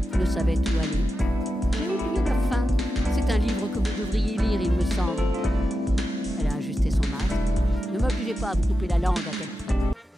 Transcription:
Already playing: G3 B3 D4 E4
0.03 closed hi-hat
0.13 F1 G3 A3 C4 E4, kick, closed hi-hat
0.30 C2
0.40 C2, kick, closed hi-hat
0.56 closed hi-hat
0.66 A1, snare, closed hi-hat
0.83 snare
0.92 F1, closed hi-hat
1.09 closed hi-hat
1.19 E1 G3 B3 D4 E4, kick, closed hi-hat
1.46 closed hi-hat
1.62 E1, kick, closed hi-hat
1.73 A4, snare, closed hi-hat
1.89 E4 G4
1.99 A1 E4, closed hi-hat
2.16 A1 B3 D4, closed hi-hat
2.26 G1 A3 C4 D4 F4, closed hi-hat
2.53 G1, kick, closed hi-hat
2.69 G1, kick, closed hi-hat
2.79 snare, closed hi-hat
2.96 F1, kick, snare
3.04 C2 G3 B3 D4 E4, closed hi-hat
3.22 B1, closed hi-hat
3.32 C2, kick, closed hi-hat
3.48 snare
3.59 closed hi-hat
3.75 B1, kick, closed hi-hat
3.85 snare, closed hi-hat
4.01 G1
4.11 G1, closed hi-hat
4.28 closed hi-hat
4.38 F1 G3 A3 C4 E4, kick, closed hi-hat
4.54 C2
4.65 C2, kick, closed hi-hat
4.81 kick, closed hi-hat
4.91 A1, snare, closed hi-hat
5.07 A4 C5
5.18 G1 F4 A4, closed hi-hat
5.34 D4 F4, closed hi-hat
5.43 F1 G3 A3 C4 E4, kick, closed hi-hat
5.71 closed hi-hat
5.87 G1, kick, closed hi-hat
5.98 snare, closed hi-hat
6.24 F1, open hi-hat
6.40 F1, closed hi-hat
6.50 closed hi-hat
6.77 G1, kick, closed hi-hat
6.93 kick, closed hi-hat
7.03 F1, snare, closed hi-hat
7.20 F1, kick, snare
7.29 E1 G3 A3 D4 E4, closed hi-hat
7.47 closed hi-hat
7.56 kick, closed hi-hat
7.83 closed hi-hat
7.99 E1, kick, closed hi-hat
8.10 snare, closed hi-hat
8.36 G1, open hi-hat
8.53 G1, closed hi-hat
8.63 kick, closed hi-hat
8.90 G1, kick, closed hi-hat
9.06 closed hi-hat
9.16 snare, closed hi-hat
9.33 snare
9.43 closed hi-hat
9.59 closed hi-hat
9.68 E1 G#3 C4 D4 G4, kick, closed hi-hat

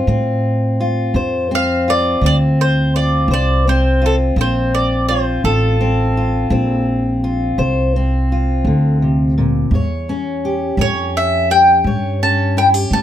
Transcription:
Already playing: F4 C5
0.07 A2 D3 C4
0.80 F4
1.14 F2 D3 C5
1.51 C4 F5
1.88 F4 D5
2.21 D2 D3 C4
2.26 D5
2.61 C5
2.96 F4 D5
3.28 C2 D3 C5
3.34 D5
3.67 C4 C5
4.02 F4
4.06 A4
4.36 A#1 D3 C4
4.41 C5
4.75 D5
5.09 F4 C5
5.44 A1 D3 F4 A4
5.81 C4
6.17 F4
6.50 A#1 D3 C4
7.24 F4
7.58 C2 D3 C5
7.96 C4
8.32 F4
8.65 D2 D3
9.02 C3
9.38 A#2
9.71 E2 A2
9.75 C#5
10.09 C#4
10.45 G4
10.77 F2 A2 C#4
10.81 C#5
11.17 E5
11.50 G4 G5
11.84 G2 A2 C#5
12.23 C#4 A5
12.57 E4 G5
12.74 G4
12.91 A2 C#4 A5

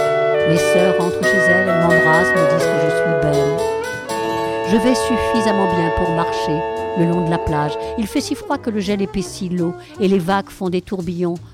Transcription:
Already playing: D3 F#4 E5
0.34 D5
0.56 D4 F#4 A4 D5, tambourine
0.78 tambourine
1.00 tambourine
1.22 B2 F#4 D#5, tambourine
1.67 E5
1.90 F#4 B4 D#5, tambourine
2.13 tambourine
2.35 C#5, tambourine
2.59 E3 G#4 B4 C#5, tambourine
3.33 E4 G#4 B4, tambourine
3.58 A4, tambourine
3.84 B4, tambourine
4.09 A2 C#5 A5, tambourine
4.16 A3
4.23 E4
4.30 A4
4.37 C#5
4.44 A5

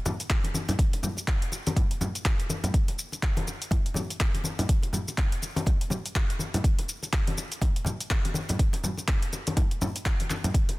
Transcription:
0.05 muted conga, high conga, low conga, shaker
0.20 closed hi-hat, shaker
0.30 kick, clap, closed hi-hat, muted conga, shaker
0.44 closed hi-hat, high conga
0.54 high conga, shaker
0.68 closed hi-hat, muted conga, low conga, shaker
0.79 kick, closed hi-hat, high conga, shaker
0.93 closed hi-hat, muted conga
1.03 high conga, low conga, shaker
1.17 muted conga, shaker
1.28 kick, clap, closed hi-hat, shaker
1.42 closed hi-hat
1.52 muted conga, shaker
1.67 closed hi-hat, high conga, shaker
1.76 kick, closed hi-hat, muted conga, low conga, shaker
1.91 closed hi-hat
2.01 muted conga, high conga, low conga, shaker
2.15 closed hi-hat, shaker
2.25 kick, clap, closed hi-hat, muted conga, shaker
2.40 closed hi-hat
2.50 high conga, shaker
2.63 closed hi-hat, muted conga, low conga, shaker
2.74 kick, closed hi-hat, shaker
2.88 closed hi-hat, muted conga
2.99 shaker
3.12 muted conga, shaker
3.23 kick, clap, closed hi-hat, shaker
3.37 closed hi-hat, high conga
3.47 muted conga, shaker
3.62 closed hi-hat, shaker
3.71 kick, closed hi-hat, muted conga, low conga, shaker
3.86 closed hi-hat
3.94 muted conga, high conga, low conga, shaker
4.10 closed hi-hat, shaker
4.20 kick, clap, closed hi-hat, muted conga, shaker
4.34 closed hi-hat, high conga
4.44 high conga, shaker
4.59 closed hi-hat, muted conga, low conga, shaker
4.69 kick, closed hi-hat, high conga, shaker
4.82 closed hi-hat, muted conga
4.93 high conga, low conga, shaker
5.08 muted conga, shaker
5.18 kick, clap, closed hi-hat, shaker
5.32 closed hi-hat
5.42 muted conga, shaker
5.56 closed hi-hat, high conga, shaker
5.66 kick, closed hi-hat, muted conga, low conga, shaker
5.81 closed hi-hat
5.90 muted conga, high conga, low conga, shaker
6.06 closed hi-hat, shaker
6.15 kick, clap, closed hi-hat, muted conga, shaker
6.30 closed hi-hat
6.39 high conga, shaker
6.54 closed hi-hat, muted conga, low conga, shaker
6.64 kick, closed hi-hat, shaker
6.79 closed hi-hat, muted conga
6.89 shaker
7.03 muted conga, shaker
7.13 kick, clap, closed hi-hat, shaker
7.27 closed hi-hat, high conga
7.38 muted conga, shaker
7.52 closed hi-hat, shaker
7.61 kick, closed hi-hat, muted conga, low conga, shaker
7.76 closed hi-hat
7.85 muted conga, high conga, low conga, shaker
8.01 closed hi-hat, shaker
8.10 kick, clap, closed hi-hat, muted conga, shaker
8.25 closed hi-hat, high conga
8.34 high conga, shaker
8.49 closed hi-hat, muted conga, low conga, shaker
8.59 kick, closed hi-hat, high conga, shaker
8.73 closed hi-hat, muted conga
8.84 high conga, low conga, shaker
8.97 muted conga, shaker
9.08 kick, clap, closed hi-hat, shaker
9.22 closed hi-hat
9.33 muted conga, shaker
9.47 closed hi-hat, high conga, shaker
9.57 kick, closed hi-hat, muted conga, low conga, shaker
9.71 closed hi-hat
9.82 muted conga, high conga, low conga, shaker
9.96 closed hi-hat, shaker
10.05 kick, clap, closed hi-hat, muted conga, shaker
10.20 closed hi-hat, high conga
10.30 clap, high conga, shaker
10.44 closed hi-hat, muted conga, low conga, shaker
10.54 kick, closed hi-hat, shaker
10.69 closed hi-hat, muted conga

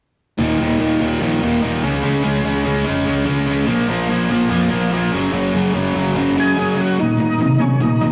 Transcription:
0.38 D#1 D#2 A#2 D#3 A#3 D#4 F#4
0.58 D#1 D#2 A#2 D#3 A#3 D#4 F#4
0.71 A#3 F#4
0.79 D#1 D#2 A#2 D#3 A#3 D#4 F#4
1.00 D#1 D#2 A#2 D#3
1.11 A#3 D#4 F#4
1.21 A#1 D#2 A#2 D#3 A#3
1.32 A#3 D#4 F#4
1.42 D#1 D#2 A#2 D#3 A#3 D#4 F#4
1.54 A#3 F#4
1.61 D#1 D#2 A#2 D#3
1.66 A#3 D#4 F#4
1.82 C#2 C#3 F3 G#3 C#4
1.87 G#3 C#4 F4
2.03 C#2 C#3 F3 G#3 C#4
2.07 F4
2.22 C#2 C#3 G#3 C#4
2.27 F3 G#3 C#4 F4
2.37 G#3 F4
2.45 C#2 C#3 F3 G#3 C#4
2.49 F4
2.65 C#2 C#3 G#3 C#4
2.81 C#3 G#3
2.86 F1 F3 G#3 C#4
2.91 F4
2.99 G#3 C#4 F4
3.06 C#2 C#3 G#3 C#4
3.10 F3 G#3
3.20 G#3 C#4 F4
3.26 C#2 C#3 G#3 C#4
3.30 C#3 F3 G#3 C#4 F4
3.46 C#3 F3 G#3 C#4
3.51 G#3
3.67 A#1 A#2 F3 A#3 C#4 F4
3.88 A#1 A#2 F3 A#3 C#4 F4
4.01 A#3 C#4 F4
4.08 A#1 A#2 F3 A#3 C#4
4.13 F4
4.29 A#1 A#2 F3 A#3
4.42 A#3 C#4 F4
4.50 F2 A#2 F3 A#3 C#4
4.64 A#3 C#4
4.70 A#1 A#2 F3 A#3
4.74 A#3 C#4
4.85 A#3 C#4
4.92 A#1 A#2 F3 A#3 C#4 F4
5.13 F#1 F#2 C#3 F#3 G#3 C#4 F#4
5.22 G#3 C#4 F#4
5.32 F#1 F#2 C#3 F#3 G#3 C#4 F#4
5.53 F#1 F#2 C#3 F#3 G#3 C#4 F#4
5.64 G#3 C#4 F#4
5.73 F#1 F#2 C#3 F#3 G#3
5.77 C#4 F#4
5.94 F#1 F#2 C#3 F#3
6.05 G#3 C#4 F#4
6.15 G#1 F#2 C#3 F#3 G#3 C#4 F#4
6.28 G#3 C#4 F#4
6.35 F#2 C#3 F#3 G#3 C#4
6.40 F#4 G#4
6.48 G#3 F#4
6.57 F#2 C#3 F#3 G#3 C#4 F#4
6.77 F#2 C#3 F#3 G#3
6.81 F#4
6.89 G#3 F#4
6.97 D#2 A#2 D#3 A#3 D#4 F#4
7.09 A#3 F#4
7.17 D#2 A#2 D#3 A#3 D#4
7.22 F#4
7.30 A#3 D#4 F#4
7.38 D#2 C3 D#3 A#3
7.42 D#4 F#4
7.52 A#3 F#4
7.59 D#2 C3 C#4
7.71 A#3 D#4 F#4
7.80 D#2 A#2 D#4
7.92 A#3 D#4 F#4
8.01 D#2 A#2 D#3 A#3 D#4
8.05 F#4

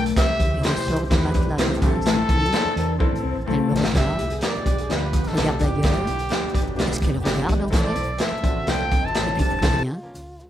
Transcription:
Already playing: B1 F3 A3 D4 A4
0.06 closed hi-hat
0.15 C2 C3 E3 C4 E4 G4 E5, kick, snare, closed hi-hat
0.39 D2 G4, kick, closed hi-hat
0.62 C4 E4 G4 C5, snare, closed hi-hat
0.76 muted fingered electric bass stroke
0.87 C2, closed hi-hat
1.05 C5
1.09 E2 C4 E4 G4 B4, kick, snare, closed hi-hat
1.34 D4, kick, closed hi-hat
1.46 B1
1.57 C2 E2 C4 E4 G4, snare, closed hi-hat
1.81 A1 G2 C4 E4 G4 A4, kick, closed hi-hat
1.88 A4
2.05 A2 A3, snare, closed hi-hat
2.29 C2 E4, kick, closed hi-hat
2.52 C4 D4 E4 A4, snare, closed hi-hat
2.65 muted fingered electric bass stroke
2.76 E2, closed hi-hat
2.99 E2 C4 D4 E4 A4, kick
3.12 A2
3.23 C2 C4
3.36 A1
3.46 B1 A3 C4 E4 A4
3.72 A1
3.84 A1, snare
3.94 G1 G2 D3 B3 D4 G4 E5, kick, snare, closed hi-hat
4.19 C2 E4, closed hi-hat
4.30 closed hi-hat
4.41 B3 D4 G4, snare, closed hi-hat
4.45 D5
4.56 muted fingered electric bass stroke
4.65 B1 B3 D4 G4, kick, closed hi-hat
4.78 closed hi-hat
4.89 D2 B3 D4 G4 B4, snare, closed hi-hat
5.13 B3, kick, closed hi-hat
5.26 A1 A4, snare
5.36 B1 D2 B3 D4 E4 G4, snare, closed hi-hat
5.60 F#1 E2 D4 G4, kick, closed hi-hat
5.83 G1 G2 B3 D4 F4 G4, kick, snare, closed hi-hat
6.07 B1 E4, closed hi-hat
6.19 closed hi-hat
6.29 B3 D4 G4, snare, closed hi-hat
6.43 muted fingered electric bass stroke
6.53 G1 B3 D4 G4, kick, closed hi-hat
6.76 B1 D2 B3 D4 G4, snare, closed hi-hat
7.01 B3, kick, closed hi-hat
7.14 F1
7.23 G1 B3 D4 G4, snare, closed hi-hat
7.49 G#1 D4, kick, closed hi-hat
7.70 A1 A2 E3 C4 E4 A4, kick, snare, closed hi-hat
7.74 D5
7.96 B1 E4, closed hi-hat
8.18 C4 E4 A4, snare, closed hi-hat
8.22 E5
8.32 muted fingered electric bass stroke
8.43 A1 C4 D4 E4 A4, kick, closed hi-hat
8.66 C2 C4 D4 E4 A4 G5, snare, closed hi-hat
8.91 C4, kick, closed hi-hat
9.02 G1 A5
9.14 A1 E2 C4 E4 A4, snare, closed hi-hat
9.39 G#1 G2 D4 A5, kick, closed hi-hat
9.61 A1 A2 C4 E4 G4 A4, kick, snare, closed hi-hat

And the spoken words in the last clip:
les ressorts du matelas grincent et couinent. Elle me regarde, regarde ailleurs. Est-ce qu'elle regarde en fait? Et puis plus rien.